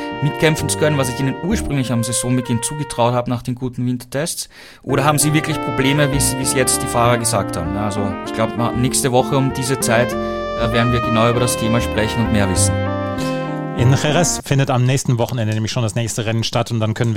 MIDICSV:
0, 0, Header, 1, 6, 480
1, 0, Start_track
1, 0, Key_signature, -2, "major"
1, 0, Tempo, 614125
1, 1416, Time_signature, 5, 2, 24, 8
1, 11256, End_track
2, 0, Start_track
2, 0, Title_t, "Trumpet"
2, 0, Program_c, 0, 56
2, 0, Note_on_c, 0, 70, 82
2, 456, Note_off_c, 0, 70, 0
2, 461, Note_on_c, 0, 70, 89
2, 1177, Note_off_c, 0, 70, 0
2, 1423, Note_on_c, 0, 72, 82
2, 1906, Note_on_c, 0, 70, 69
2, 1918, Note_off_c, 0, 72, 0
2, 2383, Note_off_c, 0, 70, 0
2, 4076, Note_on_c, 0, 67, 80
2, 4313, Note_on_c, 0, 69, 86
2, 4325, Note_off_c, 0, 67, 0
2, 4551, Note_on_c, 0, 70, 92
2, 4563, Note_off_c, 0, 69, 0
2, 4664, Note_on_c, 0, 72, 85
2, 4676, Note_off_c, 0, 70, 0
2, 4792, Note_on_c, 0, 70, 86
2, 4804, Note_off_c, 0, 72, 0
2, 5028, Note_off_c, 0, 70, 0
2, 5032, Note_on_c, 0, 69, 81
2, 5140, Note_off_c, 0, 69, 0
2, 5151, Note_on_c, 0, 67, 93
2, 5503, Note_on_c, 0, 65, 82
2, 5514, Note_off_c, 0, 67, 0
2, 5623, Note_on_c, 0, 62, 73
2, 5635, Note_off_c, 0, 65, 0
2, 5744, Note_on_c, 0, 60, 76
2, 5756, Note_off_c, 0, 62, 0
2, 5979, Note_on_c, 0, 62, 89
2, 5990, Note_off_c, 0, 60, 0
2, 6336, Note_on_c, 0, 63, 76
2, 6348, Note_off_c, 0, 62, 0
2, 6455, Note_on_c, 0, 65, 79
2, 6467, Note_off_c, 0, 63, 0
2, 6696, Note_off_c, 0, 65, 0
2, 6700, Note_on_c, 0, 67, 75
2, 6925, Note_off_c, 0, 67, 0
2, 7193, Note_on_c, 0, 69, 73
2, 7427, Note_on_c, 0, 70, 79
2, 7438, Note_off_c, 0, 69, 0
2, 7551, Note_on_c, 0, 69, 81
2, 7563, Note_off_c, 0, 70, 0
2, 7670, Note_on_c, 0, 72, 96
2, 7681, Note_off_c, 0, 69, 0
2, 7908, Note_on_c, 0, 74, 97
2, 7920, Note_off_c, 0, 72, 0
2, 8383, Note_on_c, 0, 75, 105
2, 8395, Note_off_c, 0, 74, 0
2, 8860, Note_on_c, 0, 72, 92
2, 8872, Note_off_c, 0, 75, 0
2, 9341, Note_on_c, 0, 70, 89
2, 9353, Note_off_c, 0, 72, 0
2, 9579, Note_on_c, 0, 72, 80
2, 9591, Note_off_c, 0, 70, 0
2, 9688, Note_off_c, 0, 72, 0
2, 9692, Note_on_c, 0, 70, 80
2, 9814, Note_on_c, 0, 72, 90
2, 9826, Note_off_c, 0, 70, 0
2, 10054, Note_on_c, 0, 74, 93
2, 10066, Note_off_c, 0, 72, 0
2, 10288, Note_off_c, 0, 74, 0
2, 10292, Note_on_c, 0, 72, 86
2, 10543, Note_off_c, 0, 72, 0
2, 10772, Note_on_c, 0, 70, 71
2, 10996, Note_off_c, 0, 70, 0
2, 11256, End_track
3, 0, Start_track
3, 0, Title_t, "Tonewheel organ"
3, 0, Program_c, 1, 16
3, 0, Note_on_c, 1, 62, 54
3, 0, Note_on_c, 1, 65, 44
3, 0, Note_on_c, 1, 67, 57
3, 1386, Note_off_c, 1, 62, 0
3, 1387, Note_off_c, 1, 65, 0
3, 1388, Note_off_c, 1, 67, 0
3, 3826, Note_on_c, 1, 60, 59
3, 3829, Note_on_c, 1, 62, 61
3, 3833, Note_on_c, 1, 65, 68
3, 6195, Note_off_c, 1, 60, 0
3, 6196, Note_off_c, 1, 62, 0
3, 6198, Note_off_c, 1, 65, 0
3, 6222, Note_on_c, 1, 57, 52
3, 6226, Note_on_c, 1, 67, 62
3, 6227, Note_on_c, 1, 65, 53
3, 8589, Note_off_c, 1, 57, 0
3, 8591, Note_off_c, 1, 65, 0
3, 8591, Note_off_c, 1, 67, 0
3, 8617, Note_on_c, 1, 55, 60
3, 8619, Note_on_c, 1, 63, 54
3, 8623, Note_on_c, 1, 65, 61
3, 10981, Note_off_c, 1, 55, 0
3, 10982, Note_off_c, 1, 63, 0
3, 10983, Note_off_c, 1, 65, 0
3, 11011, Note_on_c, 1, 58, 55
3, 11012, Note_on_c, 1, 63, 58
3, 11015, Note_on_c, 1, 65, 70
3, 11256, Note_off_c, 1, 58, 0
3, 11256, Note_off_c, 1, 63, 0
3, 11256, Note_off_c, 1, 65, 0
3, 11256, End_track
4, 0, Start_track
4, 0, Title_t, "Tine electric piano"
4, 0, Program_c, 2, 4
4, 0, Note_on_c, 2, 62, 69
4, 95, Note_off_c, 2, 62, 0
4, 215, Note_on_c, 2, 65, 62
4, 338, Note_off_c, 2, 65, 0
4, 456, Note_on_c, 2, 67, 80
4, 703, Note_off_c, 2, 67, 0
4, 935, Note_on_c, 2, 67, 66
4, 1058, Note_off_c, 2, 67, 0
4, 1175, Note_on_c, 2, 63, 66
4, 1299, Note_off_c, 2, 63, 0
4, 3823, Note_on_c, 2, 65, 71
4, 3947, Note_off_c, 2, 65, 0
4, 4066, Note_on_c, 2, 62, 69
4, 4189, Note_off_c, 2, 62, 0
4, 4304, Note_on_c, 2, 62, 72
4, 4551, Note_off_c, 2, 62, 0
4, 4785, Note_on_c, 2, 60, 72
4, 4908, Note_off_c, 2, 60, 0
4, 5026, Note_on_c, 2, 62, 66
4, 5149, Note_off_c, 2, 62, 0
4, 5264, Note_on_c, 2, 62, 74
4, 5388, Note_off_c, 2, 62, 0
4, 5505, Note_on_c, 2, 60, 66
4, 5628, Note_off_c, 2, 60, 0
4, 5744, Note_on_c, 2, 62, 72
4, 5868, Note_off_c, 2, 62, 0
4, 5984, Note_on_c, 2, 62, 67
4, 6108, Note_off_c, 2, 62, 0
4, 6225, Note_on_c, 2, 60, 79
4, 6348, Note_off_c, 2, 60, 0
4, 6464, Note_on_c, 2, 62, 72
4, 6587, Note_off_c, 2, 62, 0
4, 6706, Note_on_c, 2, 63, 70
4, 6829, Note_off_c, 2, 63, 0
4, 6944, Note_on_c, 2, 65, 66
4, 7067, Note_off_c, 2, 65, 0
4, 7182, Note_on_c, 2, 65, 74
4, 7429, Note_off_c, 2, 65, 0
4, 7663, Note_on_c, 2, 67, 82
4, 7786, Note_off_c, 2, 67, 0
4, 7903, Note_on_c, 2, 65, 70
4, 8149, Note_off_c, 2, 65, 0
4, 8380, Note_on_c, 2, 65, 71
4, 8503, Note_off_c, 2, 65, 0
4, 8619, Note_on_c, 2, 63, 84
4, 8743, Note_off_c, 2, 63, 0
4, 8860, Note_on_c, 2, 62, 75
4, 8983, Note_off_c, 2, 62, 0
4, 9099, Note_on_c, 2, 62, 72
4, 9345, Note_off_c, 2, 62, 0
4, 9580, Note_on_c, 2, 60, 76
4, 9703, Note_off_c, 2, 60, 0
4, 9815, Note_on_c, 2, 62, 64
4, 9939, Note_off_c, 2, 62, 0
4, 10058, Note_on_c, 2, 62, 85
4, 10181, Note_off_c, 2, 62, 0
4, 10294, Note_on_c, 2, 60, 69
4, 10417, Note_off_c, 2, 60, 0
4, 10533, Note_on_c, 2, 62, 80
4, 10657, Note_off_c, 2, 62, 0
4, 10773, Note_on_c, 2, 62, 66
4, 10896, Note_off_c, 2, 62, 0
4, 11013, Note_on_c, 2, 60, 87
4, 11136, Note_off_c, 2, 60, 0
4, 11256, End_track
5, 0, Start_track
5, 0, Title_t, "Flugelhorn"
5, 0, Program_c, 3, 56
5, 8617, Note_on_c, 3, 60, 107
5, 11006, Note_on_c, 3, 58, 108
5, 11018, Note_off_c, 3, 60, 0
5, 11256, Note_off_c, 3, 58, 0
5, 11256, End_track
6, 0, Start_track
6, 0, Title_t, "Upright bass"
6, 0, Program_c, 4, 32
6, 90, Note_on_c, 4, 48, 69
6, 421, Note_off_c, 4, 48, 0
6, 454, Note_on_c, 4, 43, 79
6, 783, Note_off_c, 4, 43, 0
6, 817, Note_on_c, 4, 39, 72
6, 1145, Note_off_c, 4, 39, 0
6, 1178, Note_on_c, 4, 38, 72
6, 1287, Note_off_c, 4, 38, 0
6, 3823, Note_on_c, 4, 34, 82
6, 4393, Note_off_c, 4, 34, 0
6, 4427, Note_on_c, 4, 34, 68
6, 4754, Note_off_c, 4, 34, 0
6, 4788, Note_on_c, 4, 34, 84
6, 4895, Note_off_c, 4, 34, 0
6, 5021, Note_on_c, 4, 38, 85
6, 5472, Note_off_c, 4, 38, 0
6, 5504, Note_on_c, 4, 46, 76
6, 5953, Note_off_c, 4, 46, 0
6, 5981, Note_on_c, 4, 36, 83
6, 6092, Note_off_c, 4, 36, 0
6, 6221, Note_on_c, 4, 29, 78
6, 6441, Note_off_c, 4, 29, 0
6, 6823, Note_on_c, 4, 38, 83
6, 7042, Note_off_c, 4, 38, 0
6, 7184, Note_on_c, 4, 29, 83
6, 7293, Note_off_c, 4, 29, 0
6, 7420, Note_on_c, 4, 41, 82
6, 7531, Note_off_c, 4, 41, 0
6, 7662, Note_on_c, 4, 29, 90
6, 7881, Note_off_c, 4, 29, 0
6, 7904, Note_on_c, 4, 29, 77
6, 8231, Note_off_c, 4, 29, 0
6, 8263, Note_on_c, 4, 33, 87
6, 8372, Note_off_c, 4, 33, 0
6, 8503, Note_on_c, 4, 38, 77
6, 8612, Note_off_c, 4, 38, 0
6, 8625, Note_on_c, 4, 39, 87
6, 9190, Note_off_c, 4, 39, 0
6, 9220, Note_on_c, 4, 39, 75
6, 9547, Note_off_c, 4, 39, 0
6, 9577, Note_on_c, 4, 39, 88
6, 9687, Note_off_c, 4, 39, 0
6, 9819, Note_on_c, 4, 43, 97
6, 10266, Note_off_c, 4, 43, 0
6, 10297, Note_on_c, 4, 51, 78
6, 10744, Note_off_c, 4, 51, 0
6, 10774, Note_on_c, 4, 43, 93
6, 10883, Note_off_c, 4, 43, 0
6, 11011, Note_on_c, 4, 37, 90
6, 11230, Note_off_c, 4, 37, 0
6, 11256, End_track
0, 0, End_of_file